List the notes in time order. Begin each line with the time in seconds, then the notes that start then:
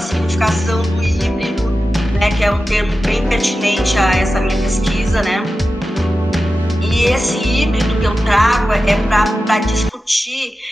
Already playing: G3 B3 D4 F#4
0.09 E2 G3 B3, snare, closed hi-hat
0.14 D4 F#4
0.47 E2, snare, closed hi-hat
0.84 closed hi-hat
1.05 kick
1.19 G3 B3, kick, closed hi-hat
1.24 C4 E4
1.43 snare
1.58 A1, closed hi-hat
1.94 snare, closed hi-hat
2.15 kick
2.31 snare, closed hi-hat
2.52 kick
2.67 E1, closed hi-hat
2.89 snare
3.03 G3 B3 C4 D4, snare, closed hi-hat
3.24 G3 B3 C4 E4
3.40 closed hi-hat
3.61 closed hi-hat
3.77 A1 G3 B3 C4 F#4, closed hi-hat
3.98 snare
4.11 E1 G3 A3 B3, kick, closed hi-hat
4.16 D4 F#4
4.50 open hi-hat
4.86 snare, closed hi-hat
5.08 kick
5.23 closed hi-hat
5.45 snare
5.59 kick, closed hi-hat
5.82 snare
5.95 E2 G3 B3, snare, closed hi-hat
5.99 D4 F#4
6.33 E2, snare, closed hi-hat
6.70 closed hi-hat
6.91 kick
7.04 G3 B3, kick, closed hi-hat
7.09 C4 E4
7.29 snare
7.43 A1, closed hi-hat
7.80 snare, closed hi-hat
8.01 kick
8.17 snare, closed hi-hat
8.38 kick
8.53 E1, closed hi-hat
8.75 snare
8.88 G3 B3, snare, closed hi-hat
8.93 C4 E4
9.26 closed hi-hat
9.47 closed hi-hat
9.62 A1, closed hi-hat
9.85 snare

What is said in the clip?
significação do híbrido, né? que é um termo bem pertinente a essa minha pesquisa, né? E esse híbrido que eu trago é para discutir